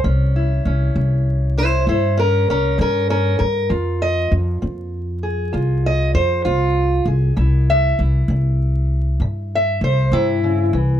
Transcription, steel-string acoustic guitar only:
0.04 C3 C#4
0.36 E4
0.67 C#4
0.96 G3
1.58 E4 C5
1.88 C3 E4 C5
2.17 C#4 A#4
2.50 C#4 A#4
2.78 G3 C#4 A#4
3.10 C#4 A#4
3.39 A#4
3.69 F2 F4
4.02 D#5
4.62 C4
5.23 G#4
5.53 F2 F4
5.86 D#5
6.15 C5
6.45 C4 F4
7.08 G#4
7.36 C3 E4
7.70 E5
8.00 E4
8.30 C4
9.21 C3
9.55 E5
9.84 C5
10.13 C3 E4
10.44 C#3
10.74 E3

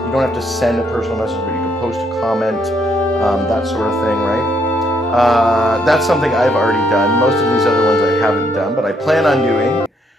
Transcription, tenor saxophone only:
Already playing: A3
1.26 C4
2.09 A4
2.51 G4
3.36 C4
3.77 E4
4.60 E4
5.03 F4
6.32 C5
6.39 A#4
7.26 A4
8.96 G4
9.80 F4

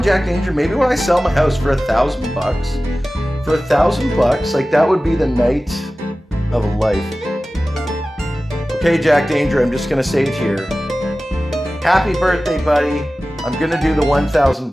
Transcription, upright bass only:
0.00 A1
0.64 A1
0.96 G1
1.27 F1
1.89 G1
2.20 F1
2.51 E1
3.15 C2
3.46 B1
3.78 A1
4.40 E2
5.04 A1
5.67 E2
6.31 A1
6.92 E2
7.54 D2
8.18 A1
8.81 A1
9.44 E1
10.06 A1
10.68 E1
11.31 D2
11.94 A1
12.56 D2
13.19 A1
13.82 A1
14.44 E2

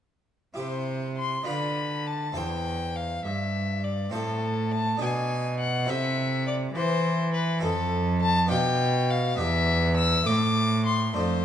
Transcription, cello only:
0.57 C3
1.47 D3
2.37 E2
3.26 G2
4.13 A2
5.01 B2
5.89 C3
6.75 E3
7.63 F2
8.51 B2
9.40 E2
10.28 A2
11.17 F2

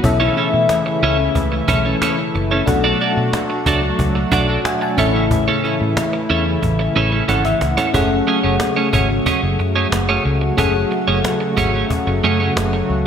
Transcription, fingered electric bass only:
0.04 B1
0.54 B2
1.03 C#2
1.36 C#2
1.69 B1
2.35 F#1
2.68 B1
3.17 B2
3.66 C#2
3.99 C#2
4.32 B1
4.98 A1
5.81 A2
6.30 E2
6.63 A1
6.96 A1
7.29 G#1
7.62 C#2
7.94 F#1
8.44 F#1
8.93 G#1
9.43 F#1
9.59 F#2
9.92 F#1
10.25 C#2
10.58 F#1
11.08 F#1
11.58 G#1
12.07 F#1
12.24 F#2
12.56 F#1
12.89 C#2

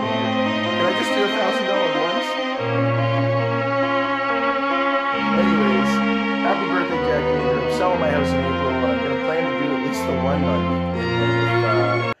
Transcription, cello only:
0.02 A2
2.59 A#2
5.15 C#2
6.92 D#2
7.92 F2
9.95 F2
10.96 A#2
12.06 A#2

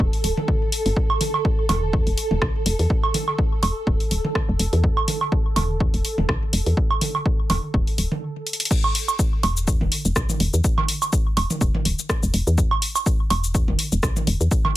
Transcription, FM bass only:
0.24 D1
0.86 G1
1.69 E1
1.93 E2
2.07 E1
2.31 E1
2.42 B1
2.66 E1
2.79 E2
3.63 E1
3.87 E1
4.11 D1
4.49 E1
4.59 E1
4.73 E2
5.56 E1
5.80 E2
5.94 E1
6.18 E1
6.29 B1
6.53 E1
6.66 E2
7.50 E1
7.74 E1
7.98 D1
9.43 E1
9.68 E2
9.81 E1
10.05 E1
10.16 B1
10.40 E1
10.54 E2
11.37 E1
11.61 E1
11.85 D1
12.23 E1
12.34 E1
12.47 E2
13.30 E1
13.55 E2
13.68 E1
13.92 E1
14.03 B1
14.27 E1
14.41 E2

